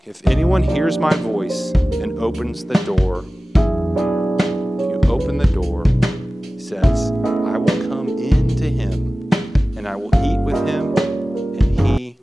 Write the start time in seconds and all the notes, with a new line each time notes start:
0.25 C2 F3 A#3 D4 D#4 G4 D#5, kick, closed hi-hat
0.68 F3 A#3 D4 D#4 D5, closed hi-hat
0.72 G4
1.10 snare, closed hi-hat
1.50 C5, closed hi-hat
1.75 D2, kick
1.91 A#4, closed hi-hat
2.34 closed hi-hat
2.58 closed hi-hat
2.74 snare, closed hi-hat
2.98 kick
3.15 open hi-hat
3.55 E2 F#3 B3 D4 E4 G#4 E5, kick, closed hi-hat
3.96 F#3 B3 D4 E4 G#4 D5, closed hi-hat
4.38 snare, closed hi-hat
4.78 C#5, closed hi-hat
5.03 C#2, kick
5.18 B4, closed hi-hat
5.44 kick
5.62 closed hi-hat
5.85 B1, kick
6.02 snare, closed hi-hat
6.43 closed hi-hat
6.67 closed hi-hat
6.82 A1 A3 B3 C#4 E4 E5, kick, closed hi-hat
6.86 G#4
7.23 A3 B3 C#4 E4 A4 D#5, closed hi-hat
7.66 B4, snare, closed hi-hat
8.06 A4, closed hi-hat
8.32 B1, kick
8.49 closed hi-hat
8.91 closed hi-hat
9.31 snare, closed hi-hat
9.55 kick
9.72 open hi-hat
10.12 G1 G3 A#3 C#4 F4 A4 F5, kick, closed hi-hat
10.52 G3 A#3 C#4 F4 A#4 D#5, closed hi-hat
10.80 closed hi-hat
10.94 C#5, snare, closed hi-hat
11.34 A#4, closed hi-hat
11.61 F1, kick
11.76 F#1 E3 A#3 C#4 D#4 G#4, closed hi-hat